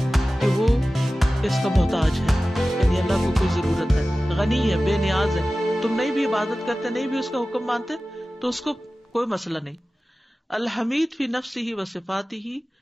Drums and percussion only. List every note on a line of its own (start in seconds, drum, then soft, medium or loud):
0.00 closed hi-hat medium
0.14 kick loud
0.14 clap loud
0.14 closed hi-hat medium
0.28 closed hi-hat medium
0.42 open hi-hat loud
0.55 closed hi-hat medium
0.68 kick loud
0.68 closed hi-hat medium
0.82 closed hi-hat medium
0.95 open hi-hat loud
1.08 closed hi-hat medium
1.22 kick loud
1.22 clap loud
1.22 closed hi-hat medium
1.36 closed hi-hat medium
1.49 open hi-hat loud
1.62 closed hi-hat medium
1.75 kick loud
1.75 closed hi-hat medium
1.89 closed hi-hat medium
2.02 kick medium
2.02 open hi-hat loud
2.15 closed hi-hat medium
2.28 kick loud
2.28 clap loud
2.28 closed hi-hat medium
2.42 closed hi-hat medium
2.56 clap soft
2.56 open hi-hat loud
2.69 closed hi-hat medium
2.83 kick loud
2.83 closed hi-hat medium
2.96 closed hi-hat medium
3.09 open hi-hat loud
3.23 closed hi-hat medium
3.35 kick loud
3.35 clap loud
3.35 closed hi-hat medium
3.50 closed hi-hat medium
3.63 open hi-hat loud
3.77 closed hi-hat medium
3.90 kick loud
3.90 crash medium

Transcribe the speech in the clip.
کہ وہ اس کا محتاج ہے یعنی اللہ کو کوئی ضرورت ہے۔ غنی ہے، بے نیاز ہے۔ تم نہیں بھی عبادت کرتے، نہیں بھی اس کا حکم مانتے، تو اس کو کوئی مسئلہ نہیں۔ الحمید فی نفس ہی و صفاتی ہی